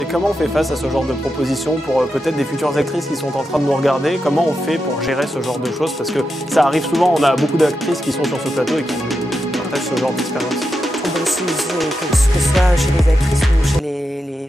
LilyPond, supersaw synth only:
\new Staff \with { instrumentName = "Supersaw synth" } { \time 4/4 \key cis \minor \tempo 4 = 139 e'16 e'16 cis''16 e'16 e'16 e'16 b'16 e'16 e'16 cis''16 e'16 b'16 e'16 e''16 e'16 e'16 | e''16 gis'16 gis'16 dis''16 gis'16 gis'16 b'16 gis'16 gis'16 b'16 gis'16 gis'16 b'16 gis'16 gis'16 ais'16 | fis'16 fis'16 cis''16 fis'16 fis'16 fis'16 ais'16 fis'16 fis'16 ais'16 fis'16 ais'16 fis'16 ais'16 fis'16 fis'16 | <cis'' e''>16 gis'16 gis'16 <b' dis''>16 gis'16 gis'16 <gis' b'>16 gis'16 gis'16 <gis' b'>16 gis'16 gis'16 <gis' b'>16 gis'16 gis'16 <gis' b'>16 |
gis'16 gis'16 <e' cis''>16 gis'16 gis'16 gis'16 <gis' b'>16 gis'16 gis'16 <e' cis''>16 gis'16 <gis' b'>16 gis'16 <cis'' e''>16 gis'16 gis'16 | <b' dis''>16 gis'16 gis'16 <gis' cis''>16 gis'16 gis'16 <b gis'>16 gis'16 <b' dis''>16 gis'16 gis'16 <gis' cis''>16 gis'16 gis'16 <b gis'>16 gis'16 | <b' dis''>16 gis'16 gis'16 <gis' cis''>16 <b' dis''>16 gis'16 gis'16 <gis' cis''>16 <b' dis''>16 gis'16 <b' dis''>16 gis'16 <b' dis''>16 gis'16 <b' dis''>16 gis'16 | <cis'' e''>16 gis'16 gis'16 <b' dis''>16 gis'16 gis'16 <gis' b'>16 gis'16 gis'16 <gis' b'>16 gis'16 gis'16 <gis' b'>16 gis'16 gis'16 <gis' b'>16 | }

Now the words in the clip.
Et comment on fait face à ce genre de propositions pour euh, peut-être des futures actrices qui sont en train de nous regarder? Comment on fait pour gérer ce genre de choses? Parce que ça arrive souvent, on a beaucoup d'actrices qui sont sur ce plateau et qui nous partagent ce genre d'expérience. Oh, bah, c'est, c'est que, que ce soit chez les actrices ou chez les, les